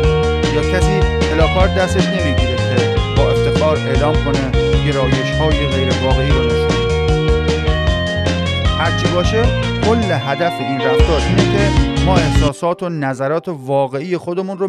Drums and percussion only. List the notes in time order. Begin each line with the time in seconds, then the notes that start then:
0.03 kick, closed hi-hat
0.23 closed hi-hat
0.43 snare, closed hi-hat
0.63 closed hi-hat
0.82 kick, closed hi-hat
1.01 kick, closed hi-hat
1.21 snare, closed hi-hat
1.41 kick, closed hi-hat
1.60 kick, closed hi-hat
1.79 closed hi-hat
1.99 snare, closed hi-hat
2.19 closed hi-hat
2.38 kick, closed hi-hat
2.58 closed hi-hat
2.77 snare, closed hi-hat
2.97 kick, closed hi-hat
3.16 kick, closed hi-hat
3.36 closed hi-hat
3.55 snare, closed hi-hat
3.75 closed hi-hat
3.95 kick, closed hi-hat
4.14 kick, closed hi-hat
4.34 snare, closed hi-hat
4.54 kick, open hi-hat
4.73 kick, closed hi-hat
4.92 closed hi-hat
5.12 snare, closed hi-hat
5.33 closed hi-hat
5.51 kick, closed hi-hat
5.71 closed hi-hat
5.91 snare, closed hi-hat
6.11 kick, closed hi-hat
6.30 kick, closed hi-hat
6.50 closed hi-hat
6.69 snare, closed hi-hat
6.90 closed hi-hat
7.08 kick, closed hi-hat
7.28 kick, closed hi-hat
7.48 snare, closed hi-hat
7.67 kick, closed hi-hat
7.87 kick, closed hi-hat
8.07 closed hi-hat
8.26 snare, closed hi-hat
8.46 closed hi-hat
8.65 kick, closed hi-hat
8.85 closed hi-hat
9.05 snare, closed hi-hat
9.24 kick, closed hi-hat
9.44 kick, closed hi-hat
9.63 closed hi-hat
9.82 snare, closed hi-hat
10.02 closed hi-hat
10.99 kick, crash
11.18 hi-hat pedal, open hi-hat
11.38 snare, hi-hat pedal, open hi-hat
11.58 hi-hat pedal, open hi-hat
11.77 kick, hi-hat pedal, open hi-hat
11.97 hi-hat pedal, open hi-hat
12.16 snare, hi-hat pedal, open hi-hat
12.35 kick, hi-hat pedal, open hi-hat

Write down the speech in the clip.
یا کسی پلاکارد دستش نمی‌گیره که با افتخار اعلام کنه گرایش های غیر واقعی رو نشون میده. هرچی باشه کل هدف این رفتار اینه که ما احساسات و نظرات واقعی خودمون رو